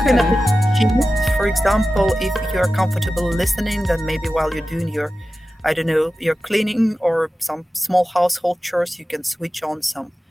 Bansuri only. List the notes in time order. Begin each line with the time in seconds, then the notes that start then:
Already playing: G#5
0.19 G#5
0.46 F#5
1.00 D#5 E5
1.54 E5 F#5
1.80 E5
1.85 D#5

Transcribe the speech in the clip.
can choose. For example, if you're comfortable listening, then maybe while you're doing your, I don't know, your cleaning or some small household chores, you can switch on some